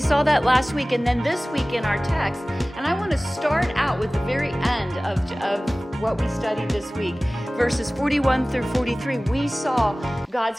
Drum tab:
HH |x-xxxxxxx-xxx-xx|x-xxxxxxx-xxx-xx|x-xxx-xxxxxxxxox|x-xxxxxxx-xxx-xx|
CP |----x-------x---|----x-------x---|----x-------x---|----x-------x---|
SD |----o-------o---|----o-------o---|----o-------o---|----o-------o---|
BD |o---o---o---o---|o---o---o---o---|o---o---o---o---|o---o---o---o---|

HH |x-xxxxxxx-xxx-xx|
CP |----x-------x---|
SD |----o-------o---|
BD |o---o---o---o---|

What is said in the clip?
saw that last week, and then this week in our text. And I want to start out with the very end of, of what we studied this week, verses 41 through 43. We saw God's